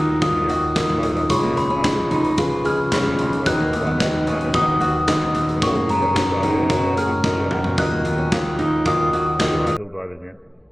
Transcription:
Already playing: picked electric bass D#2, upright piano A#2 D#4 F4 F#4 A#4, analog synth pad D#3 F#3 A#3 D#4 A#4, steel-string acoustic guitar D#4
0.22 picked electric bass D#2, upright piano D#4 F4 F#4 A#4, steel-string acoustic guitar F4, glockenspiel D#6, kick, closed hi-hat
0.49 picked electric bass D#2, steel-string acoustic guitar F#4, closed hi-hat
0.76 picked electric bass D#2, upright piano D#4 F4 F#4 A#4, kick, snare, clap, closed hi-hat
0.90 floor tom
1.03 picked electric bass D#2, closed hi-hat, floor tom
1.17 closed hi-hat
1.30 picked electric bass C#2, upright piano G#2 C#4 F4 G#4 C#5, analog synth pad C#3 F3 G#3 G#4, glockenspiel C#6, kick, closed hi-hat
1.43 steel-string acoustic guitar A#3
1.57 picked electric bass C#2, glockenspiel B5, closed hi-hat, floor tom
1.70 steel-string acoustic guitar C#4
1.84 picked electric bass C#2, upright piano C#4 F4 G#4 D#5, kick, snare, clap, closed hi-hat
2.11 picked electric bass C#2, steel-string acoustic guitar D#4, closed hi-hat, floor tom
2.25 closed hi-hat
2.38 picked electric bass C#2, upright piano C#4 F4 G#4 B4, steel-string acoustic guitar F4, kick, closed hi-hat
2.65 picked electric bass C#2, steel-string acoustic guitar G#4, glockenspiel F6, closed hi-hat
2.92 picked electric bass C#2, upright piano C#4 F4 G#4 C#5, kick, snare, clap, closed hi-hat
3.06 floor tom
3.19 picked electric bass C#2, closed hi-hat, floor tom
3.33 closed hi-hat
3.46 picked electric bass D#2, analog synth pad D#3 F#3 B3 F#4 B4, upright piano D#3 D#4 F#4 B4 D#5, glockenspiel F#6, kick, closed hi-hat
3.60 steel-string acoustic guitar A#3
3.73 picked electric bass D#2, closed hi-hat, floor tom
3.87 steel-string acoustic guitar B3
4.00 picked electric bass D#2, upright piano D#4 F#4 B4 D#5, kick, snare, clap, closed hi-hat
4.27 picked electric bass D#2, steel-string acoustic guitar C#4, closed hi-hat, floor tom
4.41 closed hi-hat
4.54 picked electric bass D#2, steel-string acoustic guitar D#4, upright piano D#4 F#4 B4 F#5, glockenspiel D#6, kick, closed hi-hat
4.80 picked electric bass D#2, steel-string acoustic guitar F#4, closed hi-hat
5.07 picked electric bass D#2, upright piano D#4 F#4 B4 D#5, kick, snare, clap, closed hi-hat
5.22 floor tom
5.35 picked electric bass D#2, closed hi-hat, floor tom
5.49 closed hi-hat
5.62 picked electric bass F#1, upright piano C#3 C#4 F#4 A#4 C#5, analog synth pad C#3 A#3 C#4 A#4, glockenspiel C#6, kick, closed hi-hat
5.75 steel-string acoustic guitar A#3
5.89 picked electric bass F#1, glockenspiel A#5, closed hi-hat
6.02 steel-string acoustic guitar C#4
6.15 picked electric bass F#1, upright piano C#4 F#4 A#4 C#5, kick, snare, clap, closed hi-hat
6.43 picked electric bass F#1, steel-string acoustic guitar D#4, closed hi-hat, floor tom
6.69 picked electric bass F#1, upright piano C#4 F#4 A#4 C#5, steel-string acoustic guitar F#4, kick, closed hi-hat
6.97 picked electric bass F#1, steel-string acoustic guitar G#4, glockenspiel F6, closed hi-hat
7.23 picked electric bass F#1, upright piano C#4 F#4 A#4 D#5, kick, snare
7.51 picked electric bass F#1, mid tom
7.64 floor tom
7.78 picked electric bass D#2, upright piano A#2 F4 F#4 A#4 D#5, analog synth pad D#3 A#3 D#4, glockenspiel F#6, kick, splash
7.91 steel-string acoustic guitar A#3
8.05 picked electric bass D#2, closed hi-hat, floor tom
8.18 steel-string acoustic guitar C#4
8.32 picked electric bass D#2, upright piano F4 F#4 A#4 F5, kick, snare, clap, closed hi-hat
8.59 picked electric bass D#2, steel-string acoustic guitar D#4, closed hi-hat, floor tom
8.85 picked electric bass D#2, upright piano F4 F#4 A#4 D#5, steel-string acoustic guitar F4, glockenspiel D#6, kick, closed hi-hat
9.13 picked electric bass D#2, steel-string acoustic guitar F#4, closed hi-hat
9.40 picked electric bass D#2, upright piano F4 F#4 A#4 D#5, kick, snare, clap, closed hi-hat
9.54 floor tom
9.66 picked electric bass D#2, closed hi-hat, floor tom

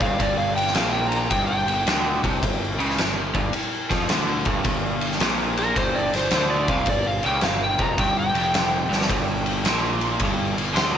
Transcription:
0.00 picked electric bass G1, overdriven electric guitar G2, electric slide guitar F5, kick, ride
0.19 picked electric bass G1, overdriven electric guitar G2, electric slide guitar D5, kick, ride
0.38 electric slide guitar F5
0.56 electric slide guitar G5, ride
0.67 snare
0.75 picked electric bass A#1, overdriven electric guitar A#2, electric slide guitar F5, snare, ride
0.93 electric slide guitar G5
1.09 electric slide guitar A#5, ride
1.30 picked electric bass G1, overdriven electric guitar G2, electric slide guitar G5, kick, ride
1.47 electric slide guitar G5
1.67 picked electric bass G1, overdriven electric guitar G2, ride
1.85 picked electric bass D2, overdriven electric guitar D3, snare, ride
2.23 picked electric bass C2, overdriven electric guitar C3, kick, ride
2.43 picked electric bass G1, overdriven electric guitar G2, kick, ride
2.77 picked electric bass C#2, overdriven electric guitar C#3, ride
2.90 snare
2.96 picked electric bass G1, overdriven electric guitar G2, snare, ride
3.35 picked electric bass G1, overdriven electric guitar G2, kick, ride
3.52 muted picked electric bass stroke, muted overdriven electric guitar stroke, ride
3.90 picked electric bass F2, overdriven electric guitar F3, kick, snare, ride
4.09 picked electric bass D2, overdriven electric guitar D3, snare, ride
4.45 picked electric bass G1, overdriven electric guitar G2, kick, ride
4.64 picked electric bass G1, overdriven electric guitar G2, kick, ride
5.01 ride
5.12 snare
5.20 picked electric bass A#1, overdriven electric guitar A#2, snare, ride
5.57 electric slide guitar A#4, ride
5.76 picked electric bass G1, overdriven electric guitar G2, electric slide guitar C5, kick, ride
5.95 electric slide guitar D5
6.13 picked electric bass G1, overdriven electric guitar G2, electric slide guitar C5, snare, ride
6.31 picked electric bass D2, overdriven electric guitar D3, electric slide guitar C5, snare, ride
6.50 electric slide guitar D5
6.68 picked electric bass C2, overdriven electric guitar C3, electric slide guitar F5, kick, ride
6.86 picked electric bass G1, overdriven electric guitar G2, electric slide guitar D5, kick, ride
7.07 electric slide guitar F5
7.23 picked electric bass C#2, overdriven electric guitar C#3, electric slide guitar G5, ride
7.41 picked electric bass G1, overdriven electric guitar G2, electric slide guitar F5, snare, ride
7.64 electric slide guitar G5
7.78 picked electric bass F1, overdriven electric guitar F2, electric slide guitar A#5, kick, ride
7.98 picked electric bass G1, overdriven electric guitar G2, electric slide guitar G5, kick, ride
8.19 electric slide guitar G5
8.33 picked electric bass F1, overdriven electric guitar F2, ride
8.54 snare, ride
8.89 picked electric bass G1, overdriven electric guitar G2, snare
9.01 snare
9.09 picked electric bass G1, overdriven electric guitar G2, kick, ride
9.46 ride
9.64 picked electric bass A#1, overdriven electric guitar A#2, snare, ride
10.01 ride
10.20 picked electric bass G1, overdriven electric guitar G2, kick, ride
10.57 picked electric bass G1, overdriven electric guitar G2, ride
10.74 picked electric bass D2, overdriven electric guitar D3, electric slide guitar C6, snare, ride

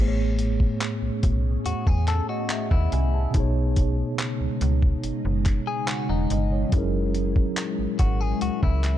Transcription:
Already playing: fm bass A1, tine electric piano A2 A3 B3, ambient pad A3 C#4 G#4
0.00 tine electric piano G#4 C5
0.08 tine electric piano C#5
0.39 closed hi-hat
0.60 kick
0.81 clap, closed hi-hat
1.02 fm bass B1
1.23 fm bass B1, kick, closed hi-hat
1.66 fm bass E2, clean electric guitar F#4, closed hi-hat
1.87 fm bass E2, clean electric guitar G#4, kick
2.08 clean electric guitar A4, clap, closed hi-hat
2.29 clean electric guitar F#4, tine electric piano D#5
2.50 tine electric piano E5, clap, closed hi-hat
2.71 fm bass D#2, clean electric guitar E4, tine electric piano F#5, kick
2.92 fm bass C2, tine electric piano G#5, closed hi-hat
3.14 tine electric piano A5
3.31 fm bass B1, tine electric piano B2 B3, ambient pad D#4, kick, closed hi-hat
3.35 ambient pad C#3 G#3, tine electric piano D#4 G#4
3.40 tine electric piano C#5
3.76 kick, closed hi-hat
4.19 clap, closed hi-hat
4.41 fm bass C#2
4.61 fm bass C#2, closed hi-hat
4.82 kick
5.04 fm bass F#1, closed hi-hat
5.25 fm bass F#1
5.46 kick, clap, closed hi-hat
5.67 clean electric guitar G#4
5.88 clean electric guitar F#4, tine electric piano G#5, clap, closed hi-hat
6.09 fm bass E1, clean electric guitar D#4, tine electric piano F#5
6.30 fm bass G1, tine electric piano D#5, closed hi-hat
6.52 tine electric piano C#5
6.69 fm bass F#1, ambient pad A#2 E4, tine electric piano F#3 C#4, kick, closed hi-hat
6.73 tine electric piano E4 G#4
6.78 tine electric piano A#4
7.15 closed hi-hat
7.36 kick
7.57 clap, closed hi-hat
7.79 fm bass G#1
7.99 fm bass G#1, clean electric guitar F#4, kick, closed hi-hat
8.21 clean electric guitar G#4
8.41 fm bass C#2, clean electric guitar F#4, closed hi-hat
8.63 fm bass C#2, clean electric guitar E4, kick
8.84 clap, closed hi-hat

